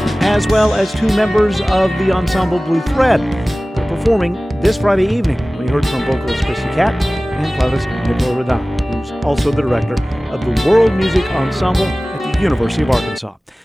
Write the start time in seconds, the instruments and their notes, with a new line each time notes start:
Already playing: picked electric bass F#1, clean electric guitar D2 A2 D3 A3 F#4, sitar A4, tonewheel organ D5 A5
0.06 snare
0.21 picked electric bass D1, sitar D4 F#4, snare
0.34 floor tom
0.49 picked electric bass D1, clean electric guitar D2, tonewheel organ D5 F#5 C6, kick, floor tom, crash
0.65 floor tom
0.79 clean electric guitar A3
0.94 picked electric bass D2, floor tom
1.09 clean electric guitar F#4, sitar F#4, kick, snare, tambourine
1.25 picked electric bass A1
1.38 clean electric guitar C4, floor tom
1.54 picked electric bass D1, sitar G4
1.68 sitar F#4, clean electric guitar F#4, kick, floor tom
1.83 picked electric bass C2
1.99 clean electric guitar A3
2.13 picked electric bass A1, floor tom
2.27 clean electric guitar C4, sitar D#4, kick, floor tom, tambourine
2.42 floor tom
2.57 clean electric guitar F#4
2.74 sitar D4
2.86 picked electric bass G1, clean electric guitar G2, sitar D4, kick, floor tom
3.01 picked electric bass G1, floor tom
3.16 picked electric bass A#1, clean electric guitar A#3
3.31 sitar C4, floor tom
3.46 clean electric guitar G4, kick, snare, mid tom, tambourine
3.77 picked electric bass G1, clean electric guitar D4, floor tom
4.05 clean electric guitar G4, kick, floor tom
4.20 floor tom
4.34 clean electric guitar A#3
4.51 floor tom
4.64 clean electric guitar D4, kick, snare, floor tom, mid tom, tambourine
4.80 floor tom, mid tom
4.95 picked electric bass D#1, clean electric guitar D#2, tonewheel organ D#5
5.10 mid tom
5.24 picked electric bass D#1, clean electric guitar D#2, kick, floor tom
5.39 floor tom
5.54 clean electric guitar D#3
5.68 picked electric bass D#2, floor tom
5.83 clean electric guitar G4, sitar A4, kick, snare, tambourine
5.99 picked electric bass A#1
6.12 clean electric guitar G3, floor tom
6.28 picked electric bass D#1, sitar A#4
6.42 clean electric guitar G4, sitar A4, kick, floor tom
6.57 picked electric bass C2
6.73 clean electric guitar D#3
6.87 picked electric bass A#1, floor tom
7.00 clean electric guitar G3, sitar G4, kick, floor tom, tambourine
7.17 floor tom
7.31 picked electric bass G1, clean electric guitar G2, tonewheel organ D5
7.44 sitar F#4
7.59 clean electric guitar G2, sitar F#4, kick, floor tom
7.76 picked electric bass G1, floor tom
7.90 picked electric bass A#1, clean electric guitar A#3
8.05 floor tom
8.19 clean electric guitar G4, kick, snare, mid tom, tambourine
8.50 picked electric bass G1, clean electric guitar D4, floor tom
8.79 clean electric guitar G4, kick, floor tom
8.93 floor tom
9.08 clean electric guitar A#3
9.22 floor tom
9.38 clean electric guitar D4, kick, snare, floor tom, mid tom, tambourine
9.53 floor tom, mid tom
9.67 picked electric bass D#1, clean electric guitar G4
9.82 mid tom
9.96 picked electric bass D1, clean electric guitar D2, tonewheel organ F#5 C6, kick, floor tom
10.12 floor tom
10.26 clean electric guitar A3
10.42 picked electric bass D2, floor tom
10.56 clean electric guitar F#4, sitar A4, kick, snare, tambourine
10.72 picked electric bass A1
10.86 clean electric guitar C4, floor tom
11.00 picked electric bass D1, sitar A#4
11.15 clean electric guitar F#4, sitar A4, kick, floor tom
11.30 picked electric bass C2
11.45 clean electric guitar A3
11.59 picked electric bass A1, sitar G4, floor tom
11.74 clean electric guitar C4, sitar G4, kick, floor tom, tambourine
11.90 floor tom
12.04 clean electric guitar F#4
12.20 sitar F#4
12.34 picked electric bass G1, clean electric guitar G2, tonewheel organ G5, kick, floor tom
12.50 picked electric bass G1, floor tom
12.63 picked electric bass A#1, clean electric guitar A#3
12.79 floor tom
12.92 clean electric guitar G4, sitar A4, kick, snare, mid tom, tambourine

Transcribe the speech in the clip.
as well as two members of the ensemble Blue Thread. They're performing this Friday evening. We heard from vocalist Christy Catt and flautist Nicola Radan, who's also the director of the World Music Ensemble at the University of Arkansas.